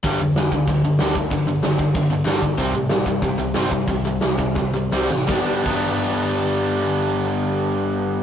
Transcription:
<<
  \new Staff \with { instrumentName = "Overdriven electric guitar" } { \clef bass \time 4/4 \key g \major \tempo 4 = 179 <g, d g>8 <g, d>8 <g, d>8 <g, d>8 <g, d>8 <g, d>8 <g, d g>8 <g, d>8 | <g, d>8 <g, d>8 <g, d>8 <g, d>8 <g, d>8 <g, d>8 <g, d g>8 <g, d>8 | <c g c'>8 <c g>8 <c g>8 <c g>8 <c g>8 <c g>8 <c g c'>8 <c g>8 | <c g>8 <c g>8 <c g>8 <c g>8 <c g>8 <c g>8 <c g c'>8 <c g>8 |
<g b d' g'>8 r8 <g b d' g'>2.~ | <g b d' g'>1 | }
  \new Staff \with { instrumentName = "Overdriven electric guitar" } { \clef bass \time 4/4 \key g \major <g, d g>8 <g, d>8 <g, d>8 <g, d>8 <g, d>8 <g, d>8 <g, d g>8 <g, d>8 | <g, d>8 <g, d>8 <g, d>8 <g, d>8 <g, d>8 <g, d>8 <g, d g>8 <g, d>8 | <c g c'>8 <c g>8 <c g>8 <c g>8 <c g>8 <c g>8 <c g c'>8 <c g>8 | <c g>8 <c g>8 <c g>8 <c g>8 <c g>8 <c g>8 <c g c'>8 <c g>8 |
<g, d g b d'>8 r8 <g, d g b d'>2.~ | <g, d g b d'>1 | }
  \new Staff \with { instrumentName = "Picked electric bass" } { \clef bass \time 4/4 \key g \major g,,8 f,8 f,,8 d,8 d,8 g,,8 d,8 d,8 | g,,8 g,,8 g,,8 g,,8 g,,4 g,,8 g,,8 | c,8 a,8 a,,8 g,8 g,8 c,8 g,,8 g,8 | c,8 c,8 c,8 c,8 c,4 c,8 a,,8 |
g,,8 r8 g,,2.~ | g,,1 | }
  \new DrumStaff \with { instrumentName = "Drums" } \drummode { \time 4/4 <hho bd>8 hho8 <hho sn>8 <hho bd>8 <hho bd>8 hho8 <hho sn>8 <hho bd>8 | <hho bd>8 hho8 <hho sn>8 <hho bd>8 <hho bd>8 hho8 <hho sn>8 <hho bd>8 | <hho bd>8 hho8 <hho sn>8 <hho bd>8 <hho bd>8 hho8 <hho sn>8 <hho bd>8 | <hho bd>8 hho8 <hho sn>8 <hho bd>8 <hho bd>8 hho8 sn8 sn8 |
<bd sn>4 <cymc bd>4 r4 r4 | r4 r4 r4 r4 | }
>>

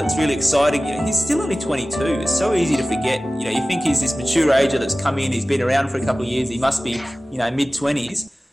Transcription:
<<
  \new Staff \with { instrumentName = "Grand piano" } { \time 3/4 \key d \major \tempo 4 = 182 << { fis''8 e''4 d''8 e''8 fis''8 | e''2~ e''8 r8 | d''8 c''8 d''8 fis''4 e''8 | fis''8 a''4. g''8 fis''8 |
e''8 d''4 cis''8 d''8 e''8 | d''2~ d''8 r8 | d''2.~ | d''2. | } \\ { r2. | r2. | r2. | r2. |
r2. | r2. | r2 <fis' a' d''>4~ | <fis' a' d''>2. | } >> }
  \new Staff \with { instrumentName = "Grand piano" } { \time 3/4 \key d \major d,4 <cis' g'>4 <a cis' g'>4 | d,4 <a cis' g'>4 <a cis' g'>4 | d,4 <c' fis'>4 <a c' fis'>4 | a,4 <a c' fis'>4 <a c' fis'>4 |
d,4 <b g'>4 <g b g'>4 | g,4 <g b g'>4 <g b g'>4 | <d, a,>2.~ | <d, a,>2. | }
>>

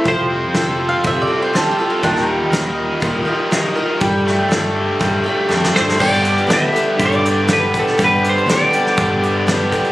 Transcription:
<<
  \new Staff \with { instrumentName = "Clean electric guitar" } { \time 4/4 \key g \mixolydian \tempo 4 = 121 c''4. r2 r8 | r1 | r2. r8 c''8 | d''4 e''4 d''4 b'8 a'8 |
b'8 c''8 d''2~ d''8 r8 | }
  \new Staff \with { instrumentName = "Mandolin" } { \time 4/4 \key g \mixolydian r4 \tuplet 3/2 { r4 f''8 e''8 d''8 c''8 a'8 g'8 f'8 } | \tuplet 3/2 { d'8 ees'4~ } ees'2~ ees'8 r8 | r1 | r1 |
r1 | }
  \new Staff \with { instrumentName = "Twelve-string acoustic guitar" } { \time 4/4 \key g \mixolydian <f g c' f' a'>4 <g c' f' a'>4 <g c' f' a'>8 <c' f' a'>8 <g c' f' a'>8 <c' f' a'>8 | <ees g ees' f' bes'>4 <g ees' f' bes'>4 <g ees' f' bes'>8 <ees' f' bes'>8 <g ees' f' bes'>8 <ees' f' bes'>8 | <g d' g' a'>4 <g d' g' a'>4 <g d' g' a'>8 <d' g' a'>8 <g d' g' a'>8 <d' g' a'>8 | <g b d' g' a'>4 <b d' g' a'>8 <d' g' a'>4. <b d' g' a'>8 <d' g' a'>8 |
<g b d' g' a'>4 <b d' g' a'>8 <d' g' a'>4. <b d' g' a'>8 <d' g' a'>8 | }
  \new Staff \with { instrumentName = "Overdriven electric guitar" } { \time 4/4 \key g \mixolydian f8 c'8 a'8 f'8 g8 c'8 f'8 a'8 | ees8 g8 bes'8 ees'8 f8 g8 ees'8 bes'8 | g8 a8 a'8 d'8 g8 a8 d'8 a'8 | <g, d g b d' g'>8 <g b d' g'>8 <g b d' g'>8 <g b d' g'>8 <g, d g b d' g'>8 <g b d' g'>8 <g b d' g'>4 |
<g, d g b d' g'>8 <g b d' g'>8 <g b d' g'>8 <g b d' g'>8 <g, d g b d' g'>8 <g b d' g'>8 <g b d' g'>4 | }
  \new Staff \with { instrumentName = "Fingered electric bass" } { \clef bass \time 4/4 \key g \mixolydian f,,4 f,,4 f,,8 r4. | ees,4 ees,4 ees,8 r4. | g,4 g,4 g,8 r8 f,8 g,8 | g,4 d,8 r8 g,2 |
g,4 d,8 r8 g,2 | }
  \new DrumStaff \with { instrumentName = "Drums" } \drummode { \time 4/4 <hh bd>4 <hh sn>4 <hh bd>4 <hh sn>4 | <hh bd>16 sn8. <hh sn>4 <hh bd>4 <hh sn>4 | <hh bd>8 sn8 <hh sn>4 <hh bd>4 sn16 sn16 sn16 sn16 | <cymc bd>16 hh16 hh16 hh16 <hh sn>8 hh8 <hh bd>16 hh16 hh8 <hh sn>8 <hh bd>16 sn16 |
<hh bd>8 hh16 hh16 <hh sn>8 hh16 sn16 <hh bd>8 hh8 <hh sn>8 <hh bd>16 hh16 | }
>>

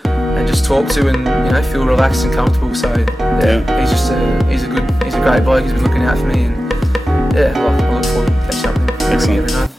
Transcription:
<<
  \new Staff \with { instrumentName = "Felt piano" } { \time 4/4 \key ees \dorian \tempo 4 = 124 <ees ees' ges' bes' ges''>2~ <ees ees' ges' bes' ges''>8 <ees ees' ges' bes' ges''>4. | <ees ees' ges' bes' bes''>2~ <ees ees' ges' bes' bes''>8 <ees ees' ges' bes' ges''>4 <ees' ges' bes' ges''>8 | <ees c' f' aes' f''>2~ <ees c' f' aes' f''>8 <ees c' f' aes' f''>4. | <ees des' ges' aes' bes''>2~ <ees des' ges' aes' bes''>8 <ees des' ges' aes' ges''>4 <des' ges' aes' ges''>8 |
<ees ees' ges' bes' ges''>2~ <ees ees' ges' bes' ges''>8 <ees ees' ges' bes' ges''>4. | }
  \new Staff \with { instrumentName = "Sub bass" } { \clef bass \time 4/4 \key ees \dorian r8 ees,,16 ees,,16 r16 ees,,16 r16 ees,,16 r8 ees,,16 ees,,16 r16 ees,,8 bes,,16 | r8 ees,,16 ees,,16 r16 ees,,16 r16 ees,,16 r8 ees,,16 ees,,16 r16 ees,,8 bes,,16 | r8 ees,,16 ees,,16 r16 ees,,16 r16 ees,,16 r8 ees,,16 ees,,16 r16 ees,,8 bes,,16 | r8 ees,,16 ees,,16 r16 ees,,16 r16 ees,,16 r8 ees,16 ees,,16 r16 ees,,16 r16 des,16 |
r8 ees,,16 ees,,16 r16 ees,,16 r16 ees,,16 r8 ees,,16 ees,,16 r16 ees,,8 bes,,16 | }
  \new DrumStaff \with { instrumentName = "Drums" } \drummode { \time 4/4 bd16 cgho8. bd8 cgho16 ss16 bd16 ss8 cgho16 bd4 | bd16 <cgho bd>8. bd8 cgho16 ss16 bd16 ss8 cgho16 bd4 | bd16 cgho8. bd8 cgho16 ss16 bd16 ss8 cgho16 bd4 | bd16 <cgho bd>8. bd8 cgho16 ss16 bd16 ss8 cgho16 bd4 |
bd16 cgho16 hho8 bd8 <cgho hho>16 ss16 bd16 ss16 hho16 cgho16 bd8 hho8 | }
>>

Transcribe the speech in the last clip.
and just talk to and you know feel relaxed and comfortable. So yeah, Yeah. he's just a he's a good he's a great bloke. He's been looking out for me and yeah, I, like, I look forward to catching up with him every Excellent. every month.